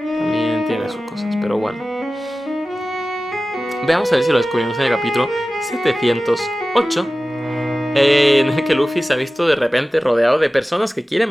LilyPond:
\new Staff \with { instrumentName = "Cello" } { \time 4/4 \key fis \major \tempo 4 = 68 << { dis'8. b16 ais16 gis8 ais16 b16 cis'8 dis'16 fis'8. gis'16 | \key dis \phrygian fis'8 b'8 ais'8 gis'8 ais'16 gis'16 fis'16 gis'16 ais'16 gis'16 fis'16 e'16 | dis'2. r4 | } \\ { r1 | b8 r2. r8 | b,4. r2 r8 | } >> }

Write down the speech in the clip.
También tiene sus cosas, pero bueno. Veamos a ver si lo descubrimos en el capítulo 708, eh, en el que Luffy se ha visto de repente rodeado de personas que quieren